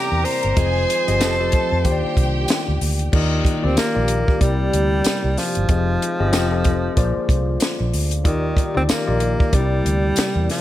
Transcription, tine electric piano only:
Already playing: C3 C4 E4 A#4 D5
0.56 F3 C4 F4 G#4 D#5
1.07 F3 C4 G4 G#4 D#5
1.20 F3 C4 G4 A4 D#5
1.39 F3 C4 G4 A4 D#5
1.84 D#3 A#3 F4 G4 C5
1.92 D5
3.12 D#3 A#3 F4 G4 D5
3.63 D#3 A#3 F4 G4 D5
3.94 D#3 A#3 F4 G4 D5
4.40 C3 C4 E4 A#4 D5
5.68 F3 C4 G4 G#4 D#5
6.19 F3 C4 G4 G#4 D#5
6.33 F3 C4 G4 A4 D#5
6.51 F3 C4 G4 A4 D#5
6.97 A#3 F4 G#4 C5 D5
8.24 D#3 D#4 F4 G4 D5
8.74 D#3 D#4 F4 G4 D5
9.06 D#3 D#4 F4 G4 D5
9.52 C3 C4 D4 A#4 D5
9.59 E4

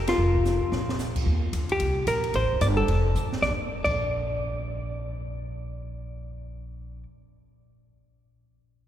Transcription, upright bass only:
Already playing: F1
0.18 F1
0.62 F2
0.72 A#1
1.26 D#2
1.53 D2
1.80 C2
2.07 A#1
2.34 A1
2.43 F1
2.53 D1
2.61 G1
2.88 F1
3.15 A1
3.42 A#1
3.85 A#1

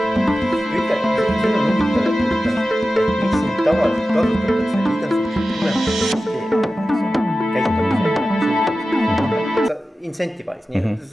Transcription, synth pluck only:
0.16 G3
0.28 D4
0.53 E4
0.78 E4
1.04 A3
1.18 A4
1.44 A4
1.69 G3
1.80 D4
2.06 E4
2.31 E4
2.57 A3
2.71 A4
2.96 A4
3.22 G3
3.33 D4
3.59 E4
3.84 E4
4.09 A3
4.23 A4
4.48 A4
4.74 G3
4.85 D4
5.11 E4
5.37 E4
5.62 G3
5.76 C4
5.87 A4
6.01 A4
6.13 A3
6.27 A4
6.52 A4
6.77 G3
6.89 D4
7.15 E4
7.40 E4
7.65 A3
7.79 A4
8.05 A4
8.30 G3
8.42 D4
8.67 E4
8.92 E4
9.18 A3
9.31 A4
9.57 A4

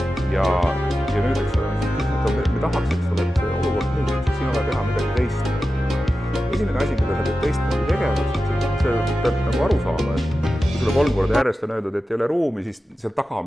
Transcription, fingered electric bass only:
Already playing: F1
0.18 C2
0.63 C#2
1.08 G1
1.54 G#1
1.99 C2
2.46 A#1
2.91 F2
3.36 F1
3.81 C2
4.27 C#2
4.73 G1
5.17 G#1
5.62 C2
6.08 A#1
6.54 G1
6.98 F1
7.44 C2
7.90 C#2
8.35 G1
8.80 G#1
9.25 C2
9.71 A#1
9.99 C#2
10.17 D#2
10.62 F1
11.07 G#1

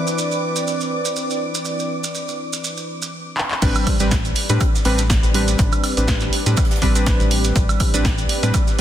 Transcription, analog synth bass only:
3.62 A1
4.00 A1
4.50 A2
4.85 A1
5.23 A1
5.59 A1
5.97 A1
6.46 A2
6.82 A1
7.20 A1
7.56 A1
7.94 A1
8.43 A2

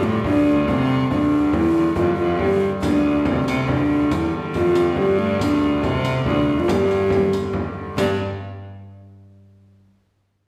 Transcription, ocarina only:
0.03 A3
0.25 D4
0.68 C4
1.11 D4
1.54 E4
1.95 F4
2.15 F4
2.38 G4
2.81 D4
3.26 C4
3.69 D4
4.12 E4
4.56 F4
4.98 G4
5.19 A3
5.42 D4
5.84 C4
6.28 D4
6.59 F4
6.70 G4
7.97 G4

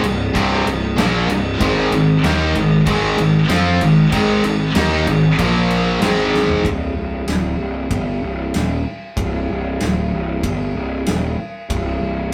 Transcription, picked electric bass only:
0.04 C1
0.35 C1
0.66 C1
0.98 A#1
1.29 C1
1.60 G#1
1.91 G#1
2.23 D#2
2.54 G#1
2.86 G#1
3.19 G#1
3.50 F2
3.82 G#1
4.12 G#1
4.44 G#1
4.76 D#2
5.07 G#1
5.39 A#1
6.01 G#1
6.65 C1
6.96 C1
7.27 D1
7.58 C1
7.91 G1
8.23 C1
8.55 D#1
8.87 muted picked electric bass stroke
9.17 C1
9.51 C1
9.82 D1
10.13 C1
10.44 G1
10.75 C1
11.08 D#1
11.39 muted picked electric bass stroke
11.70 C1
12.01 C1

